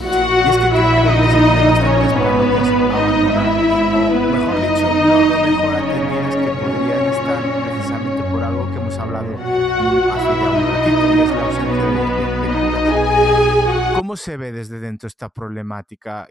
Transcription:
<<
  \new Staff \with { instrumentName = "Violin section" } { \time 12/8 \key b \major \tempo 4. = 51 fis''4 e''8 dis''4 cis''8 b'4 dis''8 e''4 b'8 | dis''4. cis''1 r8 | fis''4 e''8 dis''4 cis''8 b'4 dis''8 gis''4 fis''8 | }
  \new Staff \with { instrumentName = "Violin section" } { \time 12/8 \key b \major fis''4 e''8 dis''4 cis''8 b'4 dis''8 e''4 b'8 | dis''4. cis''1 r8 | fis''4 e''8 dis''4 cis''8 b'4 dis''8 gis''4 fis''8 | }
  \new Staff \with { instrumentName = "Viola section" } { \time 12/8 \key b \major fis'4 e'8 dis'4 cis'8 b4 dis'8 e'4 b8 | dis'4. cis'1 r8 | fis'4 e'8 dis'4 cis'8 b4 dis'8 gis'4 fis'8 | }
  \new Staff \with { instrumentName = "Cello section" } { \clef bass \time 12/8 \key b \major ais,2. gis,2. | fis,4. cis4 b,8 ais,4 gis,8 fis,4 ais,8 | b,1. | }
  \new Staff \with { instrumentName = "Double bass section" } { \clef bass \time 12/8 \key b \major ais,,2. gis,,2. | fis,,1~ fis,,4.~ fis,,16 r16 | b,,1. | }
>>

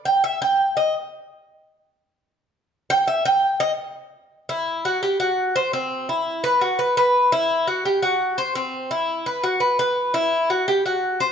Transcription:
\new Staff \with { instrumentName = "Cuban tres" } { \time 4/4 \key e \minor \tempo 4 = 170 g''8 e''8 g''4 dis''8 r4. | r1 | g''8 e''8 g''4 dis''8 r4. | r8 e'4 fis'8 g'8 fis'4 c''8 |
c'4 e'4 b'8 fis'8 b'8 b'8~ | b'8 e'4 fis'8 g'8 fis'4 c''8 | c'4 e'4 b'8 fis'8 b'8 b'8~ | b'8 e'4 fis'8 g'8 fis'4 c''8 | }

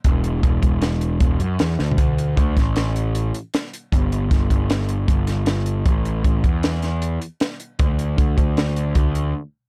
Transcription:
<<
  \new Staff \with { instrumentName = "Picked electric bass" } { \clef bass \time 5/4 \key a \mixolydian \tempo 4 = 155 e,,4 e,,8 e,,4. e,,8 fis,8 e,8 d,8 | d,4 d,8 a,,2 r4. | g,,4 g,,8 g,,4. g,,2 | a,,4 a,,8 e,2 r4. |
d,4 d,8 d,4. d,4 r4 | }
  \new DrumStaff \with { instrumentName = "Drums" } \drummode { \time 5/4 <hh bd>8 hh8 <hh bd>8 <hh bd>8 <hh sn>8 hh8 <hh bd>8 hh8 \tuplet 3/2 { <hh sn>16 r16 r16 sn16 r16 tomfh16 } | <hh bd>8 hh8 <hh bd>8 <hh bd sn>8 <hh sn>8 hh8 hh8 hh8 <hh sn>8 hh8 | <hh bd>8 hh8 <hh bd sn>8 <hh bd>8 <hh sn>8 hh8 <hh bd>8 <hh sn>8 <hh sn>8 hh8 | <hh bd>8 hh8 <hh bd>8 <hh bd>8 <hh sn>8 <hh sn>8 hh8 hh8 <hh sn>8 hh8 |
<hh bd>8 hh8 <hh bd>8 <hh bd>8 <hh sn>8 hh8 <hh bd>8 hh8 r4 | }
>>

